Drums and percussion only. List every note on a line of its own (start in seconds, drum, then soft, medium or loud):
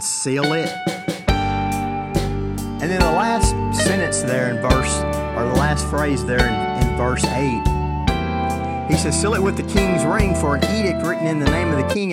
0.43 snare soft
0.65 snare medium
0.87 snare medium
1.08 snare medium
1.29 kick loud
1.29 crash medium
1.72 closed hi-hat medium
2.14 snare medium
2.14 closed hi-hat medium
2.58 closed hi-hat medium
3.00 kick medium
3.00 closed hi-hat medium
3.43 kick medium
3.43 closed hi-hat medium
3.85 snare loud
3.85 closed hi-hat medium
4.27 closed hi-hat medium
4.70 kick loud
4.70 closed hi-hat medium
5.13 closed hi-hat medium
5.55 snare loud
5.55 closed hi-hat medium
5.98 closed hi-hat medium
6.39 kick medium
6.39 closed hi-hat medium
6.81 kick medium
6.81 closed hi-hat medium
7.23 snare loud
7.23 closed hi-hat medium
7.65 kick medium
7.65 closed hi-hat medium
8.08 kick loud
8.08 closed hi-hat medium
8.50 closed hi-hat medium
8.92 snare medium
8.92 closed hi-hat medium
9.35 closed hi-hat medium
9.77 kick medium
9.77 closed hi-hat medium
10.19 kick medium
10.19 closed hi-hat medium
10.62 snare loud
10.62 closed hi-hat medium
11.04 closed hi-hat medium
11.47 kick loud
11.47 closed hi-hat medium
11.89 closed hi-hat medium